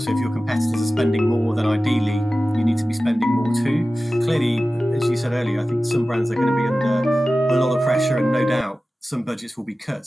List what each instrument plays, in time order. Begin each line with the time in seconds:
0.06 bass clarinet G#2, marimba C4
0.52 marimba A#3
0.74 marimba D#4
0.97 marimba G4
1.19 marimba F4
1.64 marimba D#4
1.86 marimba D4
2.09 marimba D#4
2.32 marimba C4
2.55 marimba A#3
3.00 marimba A#3
3.21 bass clarinet A#2, marimba C4
3.45 marimba A#3
3.68 marimba D4
4.12 marimba F4
4.35 marimba D4
4.58 marimba F4
4.80 marimba G4
5.02 marimba F4
5.46 marimba D4
5.69 marimba F4
5.91 marimba F4
6.14 marimba F4
6.36 bass clarinet C3, marimba C4, flugelhorn A#4
6.70 flugelhorn C5
6.81 marimba A#3
7.04 marimba D#4, flugelhorn D5
7.26 marimba G4, flugelhorn D#5
7.50 marimba F4
7.74 flugelhorn D#5
7.95 marimba D#4
8.18 marimba D4, flugelhorn C5
8.41 marimba D#4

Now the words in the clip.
So if your competitors are spending more than ideally, you need to be spending more too. Clearly, as you said earlier, I think some brands are going to be under a lot of pressure and no doubt some budgets will be cut.